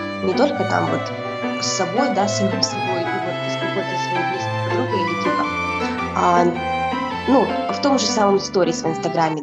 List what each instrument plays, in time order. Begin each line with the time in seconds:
Already playing: cello G2, violin D5
0.32 viola B3, violin G5
0.50 cello A2, violin D5 F#5
0.87 viola C4, violin E5
1.05 cello B2, violin B4 D5
1.24 violin G4
1.42 viola B3, violin A4
1.60 cello B2, violin B4
1.96 viola B3, violin F#5
2.15 cello A2, violin C5 E5
2.51 viola C4, violin A5
2.70 cello B2, violin G#4 G#5
2.87 violin E5
3.05 viola E4, violin F#5
3.24 cello C3, violin A4 E5
3.61 viola E4
3.78 cello C3, violin A5
4.15 viola E4, violin G5
4.33 cello A2, violin C5 A5
4.69 viola F4, violin A5
4.89 cello G2, violin B4 B5
5.07 violin D6
5.24 viola D4, violin C6
5.43 cello F2, violin A4 D6
5.80 viola B3, violin E6
5.98 cello F2, violin G4 D6
6.16 violin A4
6.35 viola B3, violin B4
6.54 cello E2, violin C5 G5
6.91 viola C4, violin B5
7.10 cello F2, violin A4 A5
7.49 viola C4, violin F5
7.68 cello G2, violin B4 D5
8.08 viola B3
8.26 cello D2
8.64 viola B3
8.83 cello C2, violin G4 G5
9.04 violin E5
9.20 violin A4 G5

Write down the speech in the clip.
не только там вот с собой, да, с самим собой и вот с какой-то своей близкой подругой или другом. А, ну, в том же самом сторис в Инстаграме,